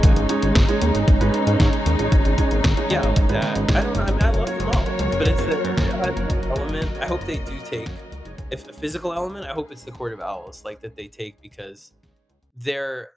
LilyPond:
<<
  \new Staff \with { instrumentName = "String section" } { \time 4/4 \key cis \mixolydian \tempo 4 = 115 << { dis'1~ | dis'1 | cis''1 | dis''1 |
gis'1~ | gis'1 | } \\ { <gis cis'>1~ | <gis cis'>1 | <fis fis' ais'>1~ | <fis fis' ais'>1 |
<cis' dis'>1~ | <cis' dis'>1 | } >> }
  \new Staff \with { instrumentName = "Grand piano" } { \time 4/4 \key cis \mixolydian <gis cis' dis' cis''>8 <gis cis' dis' cis''>16 r8 <gis cis' dis' cis''>4 <gis cis' dis' b'>8. <gis cis' dis' cis''>16 r8 <gis cis' dis' cis''>16~ | <gis cis' dis' cis''>8 <gis cis' dis' cis''>16 r8 <gis cis' dis' cis''>4 <gis cis' dis' b'>8. <gis cis' dis' cis''>8 r8 | r8 <ais cis' fis' cis''>16 r8 <ais cis' fis' cis''>4 <ais cis' fis' ais'>8. <ais cis' fis' cis''>16 r8 <ais cis' fis' cis''>16~ | <ais cis' fis' cis''>8 <ais cis' fis' cis''>16 r8 <ais cis' fis' cis''>4 <ais cis' fis' ais'>8. <ais cis' fis' cis''>16 r8 <gis cis' dis' cis''>16~ |
<gis cis' dis' cis''>8 <gis cis' dis' cis''>16 r8 <gis cis' dis' cis''>4 <gis cis' dis' b'>8. <gis cis' dis' cis''>16 r8 <gis cis' dis' cis''>16~ | <gis cis' dis' cis''>8 <gis cis' dis' cis''>16 r8 <gis cis' dis' cis''>4 <gis cis' dis' b'>8. <gis cis' dis' cis''>8 r8 | }
  \new Staff \with { instrumentName = "Analog synth bass" } { \clef bass \time 4/4 \key cis \mixolydian gis,,16 gis,,16 r16 gis,,16 gis,,16 r16 dis,16 gis,,16 gis,,16 gis,,16 r16 gis,16 gis,16 r16 dis,16 gis,,16 | gis,,16 gis,,16 r16 gis,,16 gis,,16 r16 dis,16 gis,,16 gis,,16 gis,,16 r16 gis,,16 gis,,16 r16 fis,,16 gis,,16 | fis,,16 fis,,16 r16 fis,,16 fis,,16 r16 cis,16 fis,,16 fis,,16 fis,,16 r16 fis,16 fis,16 r16 cis,16 fis,,16 | fis,,16 fis,,16 r16 fis,,16 fis,,16 r16 cis,16 fis,,16 fis,,16 fis,,16 r16 fis,16 fis,16 r16 cis,16 fis,,16 |
cis,16 cis,16 r16 cis,16 cis,16 r16 gis,,16 cis,16 cis,16 cis,16 r16 gis,,16 gis,,16 r16 gis,,16 cis,16 | cis,16 cis,16 r16 cis,16 cis,16 r16 gis,,16 cis,16 gis,,16 cis,16 r16 gis,,16 cis,16 r16 cis,16 cis,16 | }
  \new DrumStaff \with { instrumentName = "Drums" } \drummode { \time 4/4 <hh bd>16 hh16 hh16 hh16 <hh bd sn>16 hh16 hh16 hh16 <hh bd>16 hh16 hh16 hh16 <hh bd sn>16 hh16 hh16 hh16 | <hh bd>16 hh16 <hh bd>16 hh16 <hh bd sn>16 hh16 hh16 hh16 <hh bd>16 hh16 <hh sn>16 hh16 <hh bd sn>16 hh16 hh16 hh16 | <hh bd>16 hh16 hh16 hh16 <hh bd sn>16 hh16 hh16 hh16 <hh bd>16 hh16 hh16 hh16 <hh bd sn>16 hh16 hh16 hh16 | <hh bd>16 hh16 <hh bd>16 hh16 <hh bd sn>16 hh16 hh16 hh16 <hh bd>16 hh16 hh16 hh16 <hh bd sn>16 hh16 hh16 hh16 |
<hh bd>16 hh16 hh16 hh16 <hh bd sn>16 hh16 hh16 hh16 <hh bd>16 hh16 hh16 hh16 <hh bd sn>16 hh16 hh16 hh16 | <hh bd>16 hh16 <hh bd>16 hh16 <hh bd sn>16 hh16 hh16 hh16 <hh bd>16 hh16 <hh sn>16 hh16 <hh bd sn>16 hh16 hh16 hh16 | }
>>